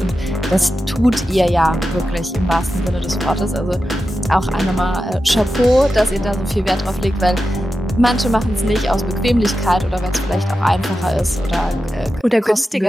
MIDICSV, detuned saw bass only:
0, 0, Header, 1, 2, 480
1, 0, Start_track
1, 0, Tempo, 346821
1, 126, Time_signature, 4, 2, 24, 8
1, 16899, End_track
2, 0, Start_track
2, 0, Title_t, "Detuned saw bass"
2, 0, Program_c, 0, 39
2, 126, Note_on_c, 0, 29, 103
2, 347, Note_off_c, 0, 29, 0
2, 2766, Note_on_c, 0, 27, 94
2, 2987, Note_off_c, 0, 27, 0
2, 3246, Note_on_c, 0, 31, 99
2, 3947, Note_off_c, 0, 31, 0
2, 3966, Note_on_c, 0, 29, 105
2, 4187, Note_off_c, 0, 29, 0
2, 6606, Note_on_c, 0, 27, 98
2, 6827, Note_off_c, 0, 27, 0
2, 7805, Note_on_c, 0, 31, 104
2, 8507, Note_off_c, 0, 31, 0
2, 9726, Note_on_c, 0, 31, 103
2, 10427, Note_off_c, 0, 31, 0
2, 11646, Note_on_c, 0, 31, 104
2, 12347, Note_off_c, 0, 31, 0
2, 13565, Note_on_c, 0, 31, 105
2, 14266, Note_off_c, 0, 31, 0
2, 14286, Note_on_c, 0, 43, 95
2, 15467, Note_off_c, 0, 43, 0
2, 15486, Note_on_c, 0, 29, 108
2, 16187, Note_off_c, 0, 29, 0
2, 16899, End_track
0, 0, End_of_file